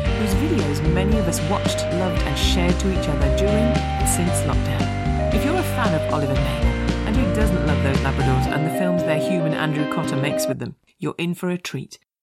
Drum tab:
HH |oooooooo|oooooooo|oooooooo|oooooooo|
SD |--o---o-|--o---o-|--o---o-|--o---o-|
BD |oo-oo---|oo-oo--o|-o-oo---|oo-oo---|

HH |--------|
SD |--------|
BD |--------|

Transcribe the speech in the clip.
whose videos many of us watched, loved, and shared to each other during and since lockdown. If you're a fan of Olive and Mabel, and who doesn't love those Labradors and the films their human Andrew Cotter makes with them, you're in for a treat.